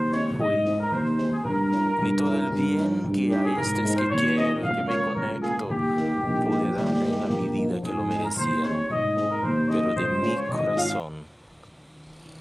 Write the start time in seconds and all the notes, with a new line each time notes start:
Already playing: D#2 C5
0.12 G#3 C4 D#4 C#5, snare
0.39 G#2 D#5, concert bass drum
0.65 G#3 C4 D#4, snare
0.80 A#4
0.91 D#2 C5, concert bass drum
1.18 G#3 C4 D#4, snare
1.32 G#4
1.44 G2 A#4, concert bass drum
1.72 C#4 E4, snare
1.98 G2, concert bass drum
2.24 C#4 E4, snare
2.50 G2, concert bass drum
2.77 C#4 D#4, snare
3.04 G2, concert bass drum
3.30 C#4 D#4 G4, snare
3.44 G#4
3.56 G#2 A#4, concert bass drum
3.84 C4 D#4 G#4, snare
3.96 C5
4.10 D#2 C#5, concert bass drum
4.37 C4 D#4 G#4 D#5, snare
4.63 C#2 F5, concert bass drum
4.88 A#3 F4 A#4 C#5, snare
5.15 C#2 A#4, concert bass drum
5.42 A#3 F4 G#4 A#4, snare
5.69 D#2 G4, concert bass drum
5.96 A#3 D#4 A#4, snare
6.23 A#1 D#3, concert bass drum
6.49 A#3 D#4 A#4, snare
6.63 F3
6.76 D#2 G3, concert bass drum, snare
7.03 G#3 A#3 D#4 A#4
7.29 A#1 A#3, concert bass drum, snare
7.56 A#3 D#4 A#4
7.71 F3
7.83 G#2 G#4, concert bass drum
8.10 C4 D#4 G#4, snare
8.23 A#4
8.36 D#2 C5, concert bass drum
8.63 C4 D#4 G#4 C#5, snare
8.90 G#2 D#5, concert bass drum
9.17 C4 D#4 G#4, snare
9.30 A#4
9.43 D#2 C5, concert bass drum
9.68 C4 D#4 G#4 D#5, snare
9.96 C#2 C5, concert bass drum
10.22 C#4 F4 G#4, snare
10.37 C#5
10.48 G#1 D#5, concert bass drum
10.75 C#4 F4 G#4 F5, snare